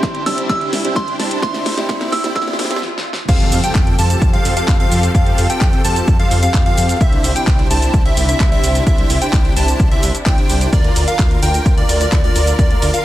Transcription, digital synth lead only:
3.29 3.61 F5 loud
3.64 3.96 G5 medium
3.98 4.31 A5 medium
4.33 4.54 F5 medium
4.57 4.77 F5 loud
4.80 5.12 F5 loud
5.15 5.47 F5 loud
5.50 5.82 G5 medium
5.85 6.17 A5 medium
6.19 6.40 F5 medium
6.43 6.63 F5 loud
6.66 6.98 F5 loud
7.01 7.33 E5 loud
7.36 7.68 G5 medium
7.70 8.03 A5 medium
8.05 8.26 E5 medium
8.29 8.49 E5 loud
8.52 8.84 E5 loud
8.87 9.19 E5 loud
9.22 9.54 G5 medium
9.56 9.89 A5 medium
9.91 10.12 E5 medium
10.26 10.70 G5 medium
10.73 11.05 D5 loud
11.08 11.40 F5 medium
11.43 11.75 G5 loud
11.77 11.98 D5 medium
12.01 12.21 D5 loud
12.24 12.56 D5 loud
12.59 12.91 D5 loud
12.94 13.05 F5 medium

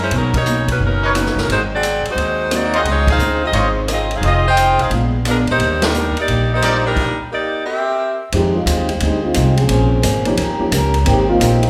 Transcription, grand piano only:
1.14 1.34 A#3 soft
1.14 1.34 C#4 soft
1.14 1.34 D#4 soft
1.14 1.35 F#4 medium
2.50 2.71 A#3 medium
2.50 2.71 C4 soft
2.50 2.72 D#4 soft
2.50 2.72 F#4 medium
3.52 4.05 G#3 medium
3.52 4.05 C4 medium
3.52 4.06 D#4 soft
3.52 4.06 F4 medium
4.89 5.42 G#3 soft
4.89 5.42 B3 soft
4.89 5.43 D4 soft
4.89 5.43 F4 medium
6.61 6.82 G3 medium
6.61 6.82 A#3 medium
6.61 6.83 D4 soft
6.61 6.83 F4 medium
8.32 8.53 F3 medium
8.32 8.53 G#3 medium
8.32 8.53 C4 medium
8.32 8.54 D#4 medium
8.32 8.54 G4 medium
10.25 10.37 F3 medium
10.25 10.37 A#3 medium
10.25 10.37 C#4 medium
10.25 10.37 D#4 medium
10.25 10.38 G4 medium
10.59 10.70 F3 medium
10.59 10.71 A#3 medium
10.59 10.71 C#4 soft
10.59 10.71 D#4 medium
10.59 10.71 G4 medium

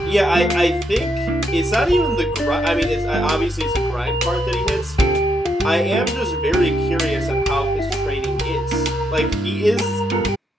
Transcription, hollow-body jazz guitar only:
0.35 0.49 G3 medium
0.35 0.49 B3 medium
0.35 0.49 F4 medium
0.35 0.50 A4 medium
1.27 1.42 A#3 medium
1.27 1.42 D4 medium
1.27 1.42 E4 medium
3.14 3.27 G3 medium
3.14 3.28 B3 medium
3.14 3.28 F4 medium
3.14 3.28 A4 medium
4.99 5.13 D3 soft
4.99 5.13 C4 medium
4.99 5.13 F4 medium
4.99 5.13 A4 medium
5.91 6.05 G3 medium
5.91 6.06 B3 medium
5.91 6.06 F4 medium
5.91 6.06 A4 medium
6.53 7.25 A#3 soft
6.53 7.25 D4 medium
6.53 7.25 E4 medium
8.72 8.85 A#3 soft
8.72 8.85 D4 medium
8.72 8.86 E4 medium
9.18 9.77 A#3 medium
9.18 9.77 D4 medium
9.18 9.77 E4 medium
10.11 10.25 G3 medium
10.11 10.25 B3 medium
10.11 10.25 F4 medium
10.11 10.25 A4 medium

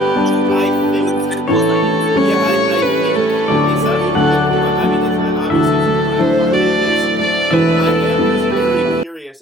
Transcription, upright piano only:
0.00 1.44 G1 medium
0.00 1.45 G2 medium
0.15 0.80 G3 soft
0.15 0.80 B3 soft
0.15 0.80 D4 medium
1.48 3.45 A1 soft
1.48 3.45 A2 medium
2.14 2.80 G3 soft
2.14 2.80 A3 soft
2.14 2.80 C#4 soft
3.50 4.13 D1 medium
3.50 4.14 D2 medium
4.15 5.46 D1 medium
4.15 5.47 D2 medium
4.82 5.48 F#3 soft
4.82 5.48 A3 soft
4.82 5.49 D4 medium
5.50 7.48 D1 medium
5.50 7.48 D2 medium
6.18 6.83 E3 soft
6.18 6.83 F#3 soft
6.18 6.83 D4 medium
7.52 9.03 E1 medium
7.52 9.03 E2 medium
8.18 8.83 E3 soft
8.18 8.83 G3 soft
8.18 8.83 B3 medium

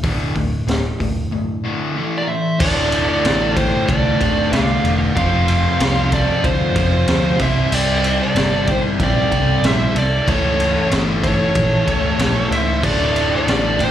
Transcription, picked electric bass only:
0.04 0.29 D1 medium
0.35 0.60 D1 medium
0.67 0.92 D1 medium
1.00 1.25 D1 medium
2.60 3.07 D1 medium
3.25 3.72 A1 medium
3.89 4.12 C2 medium
4.21 4.44 D1 medium
4.52 4.76 C2 loud
4.84 5.08 E1 medium
5.16 5.63 F1 loud
5.80 6.27 C2 medium
6.44 6.68 D2 medium
6.76 6.99 F1 medium
7.07 7.31 D2 loud
7.40 7.64 C2 medium
7.72 8.19 C2 medium
8.35 8.82 G1 medium
9.00 9.23 A#1 loud
9.32 9.55 C2 loud
9.62 9.86 A#1 medium
9.95 10.19 C2 loud
10.28 10.75 C#2 medium
10.91 11.38 G1 medium
11.56 11.79 A#1 loud
11.88 12.11 C#2 medium
12.19 12.43 A#1 loud
12.50 12.85 C#2 medium
12.84 13.30 D1 loud
13.47 13.90 A1 medium

